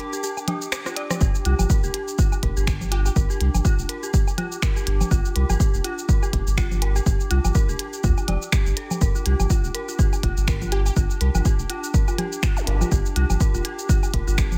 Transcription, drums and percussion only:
0.13 shaker soft
0.23 shaker medium
0.37 low woodblock medium
0.37 shaker soft
0.48 closed hi-hat medium
0.48 low conga medium
0.48 low woodblock medium
0.62 shaker soft
0.72 finger snap loud
0.72 cross-stick medium
0.72 shaker medium
0.86 cross-stick medium
0.86 shaker soft
0.96 closed hi-hat medium
1.10 cross-stick medium
1.10 low conga loud
1.10 low woodblock medium
1.10 shaker soft
1.21 kick loud
1.21 shaker medium
1.35 shaker soft
1.45 closed hi-hat medium
1.59 low conga medium
1.59 low woodblock medium
1.59 shaker soft
1.70 kick loud
1.70 shaker medium
1.84 shaker soft
1.94 closed hi-hat medium
2.08 shaker soft
2.18 kick loud
2.18 shaker medium
2.32 low woodblock medium
2.32 shaker soft
2.43 kick medium
2.43 closed hi-hat medium
2.57 shaker soft
2.67 finger snap loud
2.67 kick loud
2.67 shaker medium
2.81 low conga medium
2.81 shaker soft
2.92 closed hi-hat medium
2.92 low woodblock medium
3.06 low woodblock medium
3.06 shaker soft
3.16 kick loud
3.16 shaker medium
3.30 shaker soft
3.41 closed hi-hat loud
3.54 low conga medium
3.54 low woodblock medium
3.54 shaker soft
3.65 kick loud
3.65 shaker medium
3.79 shaker soft
3.89 closed hi-hat loud
4.03 shaker soft
4.14 kick loud
4.14 shaker medium
4.28 low woodblock medium
4.28 shaker soft
4.38 closed hi-hat medium
4.38 low conga loud
4.38 low woodblock medium
4.52 shaker soft
4.62 finger snap loud
4.62 kick loud
4.62 shaker medium
4.76 shaker soft
4.87 closed hi-hat medium
5.01 low conga loud
5.01 low woodblock medium
5.01 shaker soft
5.11 kick loud
5.11 shaker medium
5.25 shaker soft
5.36 closed hi-hat medium
5.50 low conga medium
5.50 low woodblock medium
5.50 shaker soft
5.60 kick loud
5.60 shaker medium
5.74 shaker soft
5.84 closed hi-hat loud
5.98 shaker soft
6.09 kick loud
6.09 shaker medium
6.23 low woodblock medium
6.23 shaker soft
6.33 kick medium
6.33 closed hi-hat loud
6.47 shaker soft
6.57 finger snap loud
6.57 kick loud
6.57 shaker medium
6.71 low conga medium
6.71 shaker soft
6.82 closed hi-hat loud
6.82 low woodblock medium
6.96 low woodblock medium
6.96 shaker soft
7.06 kick loud
7.06 shaker soft
7.20 shaker soft
7.31 closed hi-hat medium
7.45 low conga medium
7.45 low woodblock medium
7.45 shaker soft
7.55 kick loud
7.55 shaker medium
7.69 shaker soft
7.79 closed hi-hat loud
7.93 shaker soft
8.04 kick loud
8.04 shaker medium
8.18 low woodblock medium
8.18 shaker soft
8.28 closed hi-hat loud
8.28 low conga medium
8.28 low woodblock medium
8.42 shaker soft
8.52 finger snap loud
8.52 kick loud
8.52 shaker medium
8.66 shaker soft
8.77 closed hi-hat medium
8.91 low conga medium
8.91 low woodblock medium
8.91 shaker soft
9.01 kick loud
9.01 shaker medium
9.15 shaker soft
9.26 closed hi-hat medium
9.40 low conga medium
9.40 low woodblock medium
9.40 shaker soft
9.50 kick loud
9.50 shaker medium
9.64 shaker soft
9.75 closed hi-hat medium
9.89 shaker soft
9.99 kick loud
9.99 shaker soft
10.13 low woodblock medium
10.13 shaker soft
10.23 kick medium
10.23 closed hi-hat medium
10.37 shaker soft
10.48 finger snap loud
10.48 kick loud
10.48 shaker medium
10.62 low conga medium
10.62 shaker soft
10.72 closed hi-hat medium
10.72 low woodblock medium
10.86 low woodblock medium
10.86 shaker soft
10.96 kick loud
10.96 shaker medium
11.10 shaker soft
11.21 closed hi-hat medium
11.35 low conga medium
11.35 low woodblock medium
11.35 shaker soft
11.45 kick loud
11.45 shaker medium
11.59 shaker soft
11.70 closed hi-hat medium
11.84 shaker soft
11.94 kick loud
11.94 shaker medium
12.08 low woodblock medium
12.08 shaker soft
12.18 closed hi-hat medium
12.18 low conga medium
12.18 low woodblock medium
12.32 shaker soft
12.43 finger snap loud
12.43 kick loud
12.43 shaker medium
12.57 shaker soft
12.67 closed hi-hat medium
12.81 low conga medium
12.81 low woodblock medium
12.81 shaker soft
12.92 kick loud
12.92 shaker medium
13.06 shaker soft
13.16 closed hi-hat medium
13.30 low conga medium
13.30 low woodblock medium
13.30 shaker soft
13.40 kick loud
13.40 shaker medium
13.54 shaker soft
13.65 closed hi-hat medium
13.79 shaker soft
13.89 kick loud
13.89 shaker medium
14.03 low woodblock medium
14.03 shaker soft
14.14 kick medium
14.14 closed hi-hat medium
14.28 shaker soft
14.38 finger snap loud
14.38 kick loud
14.38 shaker medium
14.52 low conga medium
14.52 shaker soft

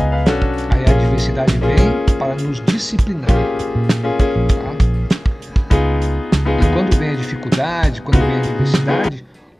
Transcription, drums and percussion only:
0.26 snare loud
0.26 closed hi-hat medium
0.42 kick medium
0.58 closed hi-hat medium
0.72 kick medium
0.87 kick loud
0.87 closed hi-hat medium
1.03 snare soft
1.18 closed hi-hat medium
1.48 snare loud
1.48 closed hi-hat medium
1.78 kick medium
1.78 closed hi-hat medium
2.08 kick medium
2.08 closed hi-hat medium
2.38 closed hi-hat medium
2.67 snare loud
2.67 closed hi-hat medium
2.99 kick medium
2.99 closed hi-hat medium
3.28 kick loud
3.28 closed hi-hat medium
3.59 closed hi-hat medium
3.89 snare loud
3.89 closed hi-hat medium
4.19 kick medium
4.19 closed hi-hat medium
4.49 kick medium
4.49 closed hi-hat medium
4.80 kick medium
4.80 closed hi-hat medium
5.10 snare loud
5.10 closed hi-hat medium
5.26 kick medium
5.42 closed hi-hat medium
5.56 kick medium
5.71 kick loud
5.71 closed hi-hat medium
6.02 closed hi-hat medium
6.32 snare loud
6.32 closed hi-hat medium
6.62 kick medium
6.62 closed hi-hat medium
6.91 kick medium
6.91 closed hi-hat medium
7.23 closed hi-hat medium
7.52 snare loud
7.52 closed hi-hat medium
7.83 kick medium
7.83 closed hi-hat medium
8.13 kick loud
8.13 closed hi-hat medium
8.43 closed hi-hat medium
8.74 snare loud
8.74 closed hi-hat medium
9.04 closed hi-hat medium

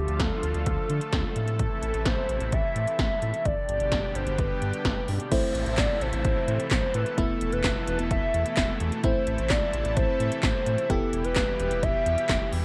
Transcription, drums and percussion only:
0.08 closed hi-hat soft
0.20 kick loud
0.20 snare loud
0.20 closed hi-hat medium
0.43 closed hi-hat medium
0.54 closed hi-hat soft
0.66 kick loud
0.66 closed hi-hat medium
0.90 closed hi-hat medium
1.01 closed hi-hat medium
1.13 kick loud
1.13 snare loud
1.13 closed hi-hat medium
1.36 closed hi-hat medium
1.48 closed hi-hat soft
1.59 kick loud
1.59 closed hi-hat medium
1.83 closed hi-hat medium
1.94 closed hi-hat soft
2.05 kick loud
2.05 snare loud
2.05 closed hi-hat medium
2.29 closed hi-hat medium
2.40 closed hi-hat medium
2.52 kick loud
2.52 closed hi-hat medium
2.76 closed hi-hat medium
2.87 closed hi-hat medium
2.99 kick loud
2.99 snare loud
2.99 closed hi-hat medium
3.22 closed hi-hat medium
3.34 closed hi-hat soft
3.45 kick loud
3.45 closed hi-hat medium
3.69 closed hi-hat medium
3.80 closed hi-hat soft
3.92 kick loud
3.92 snare loud
3.92 closed hi-hat medium
4.15 closed hi-hat medium
4.27 closed hi-hat medium
4.38 kick loud
4.38 closed hi-hat medium
4.62 closed hi-hat medium
4.73 closed hi-hat medium
4.85 kick loud
4.85 snare loud
4.85 closed hi-hat medium
5.08 open hi-hat medium
5.20 closed hi-hat soft
5.32 kick loud
5.32 closed hi-hat medium
5.32 crash loud
5.55 closed hi-hat medium
5.66 closed hi-hat soft
5.78 kick loud
5.78 snare loud
5.78 clap loud
5.78 closed hi-hat medium
6.01 closed hi-hat medium
6.13 closed hi-hat medium
6.25 kick loud
6.25 closed hi-hat medium
6.48 closed hi-hat medium
6.60 closed hi-hat medium
6.71 kick loud
6.71 snare loud
6.71 clap loud
6.71 closed hi-hat medium
6.94 closed hi-hat medium
7.06 closed hi-hat soft
7.18 kick loud
7.18 closed hi-hat medium
7.41 closed hi-hat medium
7.52 closed hi-hat medium
7.64 kick loud
7.64 snare loud
7.64 clap loud
7.64 closed hi-hat medium
7.88 closed hi-hat medium
7.99 closed hi-hat medium
8.11 kick loud
8.11 closed hi-hat medium
8.34 closed hi-hat medium
8.46 closed hi-hat medium
8.57 kick loud
8.57 snare loud
8.57 clap loud
8.57 closed hi-hat medium
8.80 closed hi-hat medium
8.92 closed hi-hat soft
9.04 kick loud
9.04 closed hi-hat medium
9.27 closed hi-hat medium
9.38 closed hi-hat soft
9.50 kick loud
9.50 snare loud
9.50 clap loud
9.50 closed hi-hat medium
9.73 closed hi-hat medium
9.85 closed hi-hat medium
9.97 kick loud
9.97 closed hi-hat medium
10.20 closed hi-hat medium
10.32 closed hi-hat medium
10.43 kick loud
10.43 snare loud
10.43 clap loud
10.43 closed hi-hat medium
10.66 closed hi-hat medium
10.78 closed hi-hat soft
10.90 kick loud
10.90 closed hi-hat medium
11.13 closed hi-hat medium
11.24 closed hi-hat medium
11.36 kick loud
11.36 snare loud
11.36 clap loud
11.36 closed hi-hat medium
11.60 closed hi-hat medium
11.71 closed hi-hat medium
11.83 kick loud
11.83 closed hi-hat medium
12.06 closed hi-hat medium
12.18 closed hi-hat medium
12.29 kick loud
12.29 snare loud
12.29 clap loud
12.29 closed hi-hat medium
12.53 open hi-hat medium

